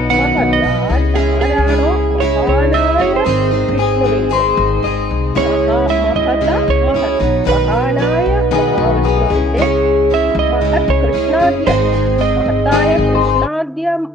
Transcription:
Already playing: upright bass B1
0.10 steel-string acoustic guitar B2 D#3 F#3 B3 D#4 B4, electric slide guitar F#5
0.37 upright bass B1
0.53 electric slide guitar D#5
0.63 upright bass B1, steel-string acoustic guitar F#3 B3 D#4 B4
0.89 upright bass C#2, steel-string acoustic guitar C#4 E4 G#4
1.15 steel-string acoustic guitar C#3 G#3 C#4 E4 G#4, electric slide guitar G#4
1.41 steel-string acoustic guitar C#4 E4 G#4, electric slide guitar G#4
1.58 upright bass C#2
1.67 steel-string acoustic guitar G#3 C#4 E4 G#4
2.20 steel-string acoustic guitar C#3 G#3 C#4 E4 G#4, electric slide guitar C#5
2.47 upright bass C#2, electric slide guitar C#5
2.72 steel-string acoustic guitar G#3 C#4 E4 G#4, electric slide guitar E5
2.98 upright bass F#1, steel-string acoustic guitar C#4 E4 G#4, electric slide guitar C#5
3.16 electric slide guitar C5
3.25 upright bass G#1, steel-string acoustic guitar G#2 D#3 G#3 C4 D#4 G#4
3.51 steel-string acoustic guitar G#3 C4 D#4 G#4
3.69 upright bass G#1
3.78 steel-string acoustic guitar G#3 C4 D#4 G#4, clean electric guitar G#4
4.04 steel-string acoustic guitar G#3 C4 D#4 G#4
4.30 steel-string acoustic guitar G#2 D#3 G#3 C4 D#4 G#4, clean electric guitar C5
4.57 upright bass G#1
4.83 upright bass G#1, steel-string acoustic guitar G#3 C4 D#4 G#4, clean electric guitar D#5
5.11 upright bass C2
5.35 upright bass C#2, steel-string acoustic guitar C#3 G#3 C#4 E4 G#4, electric slide guitar C#5
5.88 steel-string acoustic guitar G#3 C#4 E4 G#4, electric slide guitar E5
6.16 upright bass C#2, electric slide guitar D#5
6.41 steel-string acoustic guitar C#3 G#3 C#4 E4 G#4
6.68 upright bass C#2, electric slide guitar C#5
6.94 upright bass C#2, steel-string acoustic guitar G#3 C#4 E4 G#4
7.20 upright bass B1, steel-string acoustic guitar F#3 B3 D#4 B4
7.44 upright bass B1, steel-string acoustic guitar B2 D#3 F#3 B3 D#4 B4
7.49 electric slide guitar B4
7.72 steel-string acoustic guitar F#3 B3 D#4 B4
7.98 steel-string acoustic guitar F#3 B3 D#4 B4, electric slide guitar B4
8.26 upright bass B1
8.51 steel-string acoustic guitar B2 D#3 F#3 B3 D#4 B4, clean electric guitar G#4
8.78 upright bass B1, clean electric guitar F#4
9.04 steel-string acoustic guitar F#3 B3 D#4 B4, clean electric guitar G#4
9.30 upright bass C#2, steel-string acoustic guitar C#4 E4 G#4
9.57 steel-string acoustic guitar C#3 G#3 C#4 E4 G#4
9.62 electric slide guitar C#5
10.10 steel-string acoustic guitar G#3 C#4 E4 G#4, electric slide guitar E5
10.35 upright bass C#2
10.39 electric slide guitar D#5
10.61 steel-string acoustic guitar C#3 G#3 C#4 E4 G#4
10.88 upright bass C#2, electric slide guitar C#5
11.13 upright bass C#2, steel-string acoustic guitar G#3 C#4 E4 G#4
11.40 upright bass F#1, steel-string acoustic guitar C#4 E4 G#4
11.66 upright bass G#1, steel-string acoustic guitar G#2 D#3 G#3 C4 D#4 G#4, electric slide guitar C5
11.93 steel-string acoustic guitar G#3 C4 D#4 G#4
12.18 steel-string acoustic guitar G#3 C4 D#4 G#4, electric slide guitar D#5
12.46 upright bass G#1
12.71 steel-string acoustic guitar G#2 D#3 G#3 C4 D#4 G#4, clean electric guitar G#4
12.98 upright bass G#1
13.15 clean electric guitar C5
13.22 steel-string acoustic guitar G#3 C4 D#4 G#4, clean electric guitar C5

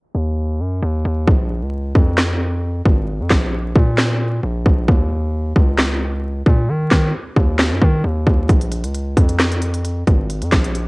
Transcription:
0.15 808-style bass D#2
0.60 808-style bass F#2
0.82 808-style bass D#2
1.05 808-style bass D#2
1.27 808-style bass A#1, kick
1.62 808-style bass C#2
1.95 808-style bass F2, kick
2.17 snare, clap
2.85 808-style bass G#1, kick
3.20 808-style bass F2
3.30 808-style bass A#1, kick, snare, clap
3.76 808-style bass A#2, kick
3.98 snare, clap
4.43 808-style bass A#1
4.66 808-style bass A#1, kick
4.88 808-style bass D#2, kick
5.56 808-style bass C#2, kick
5.78 snare, clap
6.46 808-style bass A#2, kick
6.69 808-style bass D#3
6.91 808-style bass D#3, kick, snare, clap
7.36 808-style bass D#2, kick
7.59 snare, clap
7.71 808-style bass F#2
7.82 808-style bass D#3, kick
8.04 808-style bass D#2
8.27 808-style bass D#2, kick
8.49 808-style bass A#1, kick, closed hi-hat
8.61 closed hi-hat
8.72 closed hi-hat
8.84 808-style bass C#2, closed hi-hat
8.95 closed hi-hat
9.17 808-style bass F2, kick, closed hi-hat
9.29 closed hi-hat
9.39 snare, clap, closed hi-hat
9.52 closed hi-hat
9.62 closed hi-hat
9.74 closed hi-hat
9.85 closed hi-hat
10.07 808-style bass G#1, kick, closed hi-hat
10.30 closed hi-hat
10.42 808-style bass F2, closed hi-hat
10.52 808-style bass A#1, kick, snare, clap, closed hi-hat
10.64 closed hi-hat
10.75 closed hi-hat

